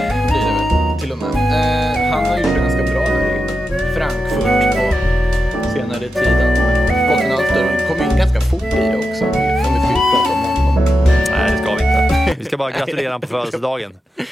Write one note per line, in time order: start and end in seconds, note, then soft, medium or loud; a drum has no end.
0.00 0.12 G#3 medium
0.00 0.13 F5 medium
0.08 0.67 G#1 medium
0.08 0.31 B3 medium
0.08 0.33 G#5 medium
0.08 ride medium
0.28 0.91 D#4 medium
0.28 0.91 A#5 medium
0.28 kick medium
0.28 ride medium
0.40 0.57 D#3 medium
0.40 0.58 G#3 soft
0.40 0.58 C#4 medium
0.40 0.58 F#4 soft
0.40 0.58 B4 medium
0.40 hi-hat pedal soft
0.59 ride soft
0.70 1.30 D#2 medium
0.70 0.88 F#3 medium
0.70 0.88 B3 medium
0.70 0.88 F4 soft
0.70 0.88 A#4 soft
0.70 0.89 D#5 medium
0.70 ride soft
1.01 cross-stick medium
1.01 hi-hat pedal soft
1.01 ride medium
1.20 1.31 D#3 medium
1.20 1.31 G#3 medium
1.20 1.31 C#4 medium
1.20 1.32 F#4 medium
1.20 1.32 B4 medium
1.20 ride soft
1.32 1.92 G#1 medium
1.32 1.95 B3 medium
1.32 1.98 G#5 medium
1.32 ride soft
1.63 hi-hat pedal soft
1.63 ride medium
1.82 ride soft
1.94 2.54 F#1 medium
1.94 2.16 B3 medium
1.94 2.17 F#5 medium
1.94 ride medium
2.14 2.38 G#3 medium
2.14 2.39 F5 medium
2.25 cross-stick soft
2.25 hi-hat pedal soft
2.25 ride medium
2.37 2.47 F3 soft
2.37 2.48 D5 medium
2.44 2.85 C#3 medium
2.44 2.85 F#3 medium
2.44 3.68 F#3 medium
2.44 2.85 B3 medium
2.44 2.85 F4 medium
2.44 2.85 A#4 medium
2.44 3.69 D#5 medium
2.44 snare medium
2.44 ride medium
2.57 3.15 B1 medium
2.87 hi-hat pedal soft
2.87 ride medium
3.06 3.46 D#3 medium
3.06 3.47 G#3 medium
3.06 3.47 C#4 medium
3.06 3.47 F#4 medium
3.06 3.47 B4 medium
3.06 ride medium
3.19 3.65 F#1 medium
3.48 cross-stick medium
3.48 hi-hat pedal soft
3.48 ride medium
3.67 3.79 F1 medium
3.67 4.38 F#3 medium
3.67 4.38 D5 medium
3.67 ride soft
3.79 4.39 E1 medium
3.79 ride medium
4.10 hi-hat pedal medium
4.10 ride medium
4.29 4.70 E3 medium
4.29 4.70 A3 medium
4.29 4.70 D4 medium
4.29 4.70 G4 medium
4.29 4.71 C#5 medium
4.29 ride soft
4.41 5.00 G1 medium
4.41 4.71 B3 medium
4.41 4.71 F#5 medium
4.41 ride medium
4.72 4.93 G3 medium
4.72 4.94 E5 medium
4.72 cross-stick medium
4.72 hi-hat pedal medium
4.72 ride medium
4.91 5.84 F#3 medium
4.91 5.84 D5 medium
4.91 kick medium
4.91 crash medium
5.02 5.49 E1 medium
5.33 hi-hat pedal medium
5.33 ride medium
5.51 5.93 E3 medium
5.51 5.93 A3 medium
5.51 5.93 D4 medium
5.51 5.94 D5 medium
5.51 5.94 G5 medium
5.51 muted upright bass stroke soft
5.51 ride soft
5.63 6.23 G1 medium
5.63 ride medium
5.93 cross-stick medium
5.93 hi-hat pedal medium
5.93 ride medium
6.12 6.90 F#3 medium
6.12 6.91 D5 medium
6.12 ride soft
6.24 6.84 B1 medium
6.24 6.55 F#3 medium
6.24 6.56 B3 medium
6.24 6.56 E4 medium
6.24 6.56 A4 medium
6.24 6.56 D5 medium
6.24 ride medium
6.55 7.03 E3 medium
6.55 7.03 A3 medium
6.55 7.03 D4 medium
6.55 7.03 D5 medium
6.55 7.03 G5 medium
6.55 hi-hat pedal soft
6.55 ride medium
6.75 ride soft
6.87 7.46 E2 medium
6.87 7.21 B3 medium
6.87 7.22 F#5 loud
6.87 ride medium
7.07 7.17 A3 medium
7.07 7.17 D4 medium
7.07 7.18 G4 medium
7.07 7.18 C#5 medium
7.07 7.18 F#5 medium
7.18 7.36 G3 medium
7.18 7.38 E5 medium
7.18 cross-stick medium
7.18 hi-hat pedal medium
7.18 ride medium
7.36 8.25 F#3 medium
7.36 8.26 D5 medium
7.36 ride soft
7.48 7.95 E2 medium
7.48 7.66 G3 medium
7.48 7.66 C#4 medium
7.48 7.66 F#4 medium
7.48 7.66 B4 medium
7.48 7.67 E5 medium
7.48 ride medium
7.79 hi-hat pedal medium
7.79 ride medium
7.98 8.09 A3 medium
7.98 8.10 D4 medium
7.98 8.10 G4 medium
7.98 8.10 C#5 medium
7.98 8.10 F#5 medium
7.98 muted upright bass stroke soft
7.98 ride soft
8.10 8.49 B1 medium
8.10 ride medium
8.40 cross-stick medium
8.40 hi-hat pedal medium
8.40 ride medium
8.50 8.60 E2 medium
8.59 8.71 F2 medium
8.59 9.30 A3 medium
8.59 9.30 E5 medium
8.59 ride soft
8.71 9.18 E2 medium
8.71 8.89 A3 medium
8.71 8.89 D4 medium
8.71 8.89 G4 medium
8.71 8.89 C#5 medium
8.71 8.90 E5 medium
8.71 ride medium
9.02 hi-hat pedal soft
9.02 ride medium
9.21 9.32 F#3 medium
9.21 9.32 B3 medium
9.21 9.32 E4 medium
9.21 9.32 A4 medium
9.21 9.33 C#5 medium
9.21 muted upright bass stroke soft
9.32 9.79 C#2 medium
9.32 9.65 A3 medium
9.32 9.65 F#5 medium
9.32 ride medium
9.64 9.94 C#4 medium
9.64 9.97 A5 medium
9.64 cross-stick medium
9.64 hi-hat pedal medium
9.64 ride medium
9.83 9.94 B2 medium
9.83 snare medium
9.83 ride soft
9.93 10.53 E2 medium
9.93 10.27 F#4 medium
9.93 10.27 B5 loud
9.93 ride medium
10.14 snare soft
10.24 10.75 C#4 medium
10.24 10.75 A5 medium
10.24 hi-hat pedal medium
10.24 ride medium
10.44 ride soft
10.56 11.15 C#2 medium
10.56 ride medium
10.76 11.16 F#3 medium
10.76 11.16 B3 medium
10.76 11.16 E4 medium
10.76 11.16 A4 medium
10.76 11.16 C#5 medium
10.86 cross-stick medium
10.86 hi-hat pedal soft
10.86 ride medium
11.05 11.79 F#3 medium
11.05 11.81 D5 medium
11.05 kick medium
11.05 crash medium
11.17 11.46 F#2 medium
11.36 11.77 A3 medium
11.36 11.77 D4 medium
11.36 11.77 A4 medium
11.36 11.78 E5 medium
11.36 11.77 G5 soft
11.36 kick medium
11.48 11.77 D#2 medium
11.48 hi-hat pedal medium
11.48 ride medium
11.66 ride soft
11.78 12.08 C#2 medium
11.78 12.08 A3 medium
11.78 12.10 F#5 medium
11.78 ride medium
12.09 12.32 D2 medium
12.09 12.27 C#4 medium
12.09 12.28 G5 medium
12.09 cross-stick medium
12.09 hi-hat pedal soft
12.09 ride medium
12.28 12.32 C4 medium
12.28 ride soft